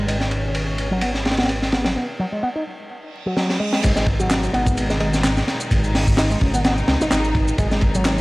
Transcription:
Already playing: G#1 B2 D#3 G#3
0.08 G#3 C#4, ride
0.20 snare
0.31 ride
0.55 ride
0.78 ride
0.91 F#3
1.01 B3, ride
1.15 snare
1.25 snare, ride
1.31 snare, ride
1.37 B3, snare, ride
1.43 snare, ride
1.49 ride
1.62 snare
1.72 B3, snare, ride
1.84 F#3, snare, ride
1.96 B3
2.19 F#3
2.32 G#3
2.43 B3
2.55 D#4
2.90 reverse cymbal
3.26 F#3
3.36 F#3, snare
3.50 snare
3.60 G#3
3.73 snare
3.83 G#1 B2 D#3 G#3 D#4, kick, crash, ride, impact, shaker
3.96 G#3, snare, shaker
4.06 kick, ride
4.19 F#3, shaker
4.31 snare, clap, ride, shaker
4.44 shaker
4.53 G#1 B3, ride
4.67 kick, shaker
4.77 ride, shaker
4.90 G#3, snare, shaker
5.00 G#3, ride
5.14 snare, shaker
5.24 snare, clap, ride, shaker
5.37 snare, shaker
5.48 snare, ride
5.60 shaker
5.71 G#1, kick, ride, shaker
5.84 shaker
5.95 snare, open hi-hat
6.07 kick, shaker
6.17 D#4, snare, clap, ride, shaker
6.30 G#3, ride, shaker
6.41 G#1 C#4, kick, ride
6.54 B3, ride, shaker
6.64 B3, snare, ride, shaker
6.78 shaker
6.88 C#2, snare, ride
7.00 G#1 D#4, snare, shaker
7.11 G#1 D#4, snare, clap, ride, shaker
7.24 shaker
7.35 kick, ride
7.48 shaker
7.58 G#1 G#3, kick, ride, shaker
7.71 G#3, snare, shaker
7.81 kick, ride
7.95 F#3, shaker
8.05 snare, clap, ride, shaker

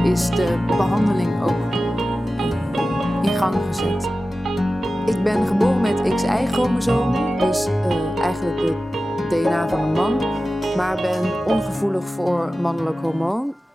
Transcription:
Already playing: A#1 A#2 F3 G#3 C#4 G#4 A#4 G#5
0.21 C#4
0.33 G#4
0.47 A#2
0.69 C2 C#4 G#4 A#4 G#5
0.96 C#2 F3
1.22 G#1 G#3
1.46 A#1 A#2 C#4 G#4 A#4 G#5
1.73 A#1 G#3 G#4
1.98 F3 A#4
2.27 C#4
2.39 G#4
2.51 F2 A#2
2.67 A#1
2.75 C4 G#4 A#4 C#5 G#5
2.81 C#4
2.91 C2
3.01 A#1 F3 C#5
3.27 F1 G#3 D#5
3.52 F#1 F#3 F#4 G#4 A#4 G#5
3.79 F#1 A#3 G#4
4.04 A#3 A#4
4.32 C#4
4.46 G#4
4.57 F#3
4.83 G#1 G#4 A#4
5.08 A#1 A#3
5.34 F1 C#4 F#4 A#4 G#5
5.60 F#1 F#3 F#4 G#4 A#4 G#5
5.86 F#1 A#3 G#4
6.10 A#3 A#4
6.37 C#4
6.53 G#4
6.64 F#3
6.87 C#2 G#4 A#4 C#5 F#5
7.02 G#5
7.13 F#1 A#3 A#4 C#5 F#5
7.27 C#5
7.38 G#1 G#2 D#4 C#5 D#5
7.42 G#5
7.53 G#4
7.66 G#2 G#4
7.91 G#1 C#4 G#4
8.17 G#3 A#4
8.42 D#4
8.58 G#4
8.67 G#2
8.93 G#1 G#4 A#4
9.18 A#1 G#3
9.44 F#1 D#4 C#5 G#5
9.69 G#1 G#2 D#4 G#4 C#5 F#5
9.78 G#5
9.95 G#1 C#4 G#4
10.20 G#3 A#4
10.35 C#5
10.45 C#4
10.61 D#4 G#4 D#5
10.71 G#2 C#5
10.87 D#5
10.98 G#1 F#4 C#5
11.13 G#4
11.23 D#2 G#3 C#5
11.48 C2 D#4 C#5 D#5 G#5
11.74 C#3
12.01 G#3
12.27 F3
12.53 C#4
12.78 C#3
13.05 F4

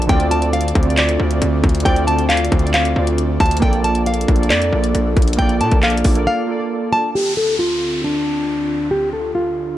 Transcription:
Already playing: A#3 F4 A4 D5
0.02 closed hi-hat
0.07 D2 D3 C4 F4 G5, kick, closed hi-hat
0.12 D5
0.20 closed hi-hat
0.31 A5, closed hi-hat
0.42 closed hi-hat
0.53 F5, closed hi-hat
0.61 closed hi-hat
0.68 closed hi-hat
0.75 D2, kick, closed hi-hat
0.83 D3 C4, closed hi-hat
0.87 F4 D5, closed hi-hat
0.97 D5, clap, closed hi-hat
1.09 closed hi-hat
1.17 D2 D3 C4 F4
1.22 D5
1.31 closed hi-hat
1.42 D2, closed hi-hat
1.64 D2, kick, closed hi-hat
1.69 closed hi-hat
1.75 closed hi-hat
1.80 D3, closed hi-hat
1.84 D2 C4 F4 D5 G5, kick, closed hi-hat
1.96 closed hi-hat
2.07 A5, closed hi-hat
2.19 closed hi-hat
2.29 F5, clap, closed hi-hat
2.37 closed hi-hat
2.45 closed hi-hat
2.52 D2, kick, closed hi-hat
2.59 D3 C4, closed hi-hat
2.64 F4 D5, closed hi-hat
2.74 F5, clap, closed hi-hat
2.85 closed hi-hat
2.93 D2 D3 C4 F4
2.98 D5
3.07 closed hi-hat
3.18 closed hi-hat
3.40 D2 A5, kick, closed hi-hat
3.46 closed hi-hat
3.51 closed hi-hat
3.57 A#3, closed hi-hat
3.62 A#1 A#3 D4 F4 A4 D5 G5, kick, closed hi-hat
3.73 closed hi-hat
3.84 A5, closed hi-hat
3.95 closed hi-hat
4.06 F5, closed hi-hat
4.14 closed hi-hat
4.21 closed hi-hat
4.28 A#1, kick, closed hi-hat
4.36 A#3 F4, closed hi-hat
4.40 A4 D5, closed hi-hat
4.50 F2 D5, clap, closed hi-hat
4.62 closed hi-hat
4.70 A#1 A#3 F4 A4
4.75 D5
4.84 closed hi-hat
4.95 A#1, closed hi-hat
5.17 A#1, kick, closed hi-hat
5.22 closed hi-hat
5.28 closed hi-hat
5.33 A#3, closed hi-hat
5.38 A#1 F4 A4 D5 G5, kick, closed hi-hat
5.49 closed hi-hat
5.61 A#2 A5, closed hi-hat
5.71 A#1, kick, closed hi-hat
5.83 F5, clap, closed hi-hat
5.90 closed hi-hat
5.97 closed hi-hat
6.04 A#1, kick, open hi-hat
6.14 A#3 F4 A4, closed hi-hat
6.19 D5
6.27 F5
6.46 A#3 F4 A4
6.52 D5
6.93 A5
7.15 D2 D3 C4 F4 G4, downlifter
7.37 A4
7.59 F4
8.04 D4
8.91 D4 G4
9.13 A4
9.35 F4

